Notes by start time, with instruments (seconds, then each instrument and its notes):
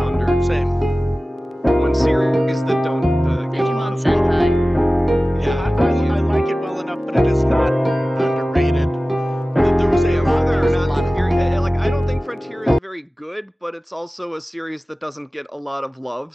Already playing: upright piano F3 C4 D#4 G4 G#4 A#4 G5, nylon-string guitar G#4
0.13 fingered electric bass F1
0.27 nylon-string guitar F4
0.81 nylon-string guitar G#4
1.64 fingered electric bass C2, upright piano C3 C4 D#4 G4 A#4, nylon-string guitar F4
1.99 upright piano C3 C4 D#4 G4 A#4
2.34 nylon-string guitar A#4
2.69 nylon-string guitar G4
3.02 fingered electric bass D#2, nylon-string guitar F4
3.59 nylon-string guitar G4
4.05 fingered electric bass F1, upright piano F3 C4 D#4 G4 G#4
4.40 fingered electric bass F1, nylon-string guitar F4
4.75 upright piano F3 C4 D#4 G#4 G5
5.08 nylon-string guitar A#4
5.46 nylon-string guitar G#4
5.65 fingered electric bass G#1
5.78 fingered electric bass D#2, upright piano D#3 A#3 C4 C#4 F4 G4, nylon-string guitar F4
6.33 nylon-string guitar G4
7.15 fingered electric bass C2, upright piano C3 C4 D#4 G4 A#4, nylon-string guitar F4
7.50 upright piano C3 C4 D#4 G4 B4
7.59 upright piano C5
7.85 nylon-string guitar A#4
8.19 nylon-string guitar G4
8.55 fingered electric bass D#2, nylon-string guitar F4
9.10 nylon-string guitar G4
9.56 fingered electric bass F1, upright piano F3 C4 D#4 G4 G#4
9.93 fingered electric bass F1, nylon-string guitar F4
10.25 upright piano F3 C4 D#4 A#4 G5
10.63 nylon-string guitar A#4
10.96 nylon-string guitar G#4
11.17 fingered electric bass F1
11.31 nylon-string guitar F4
11.85 nylon-string guitar G#4
12.66 fingered electric bass C2, upright piano C3 C4 D#4 G4 A#4, nylon-string guitar F4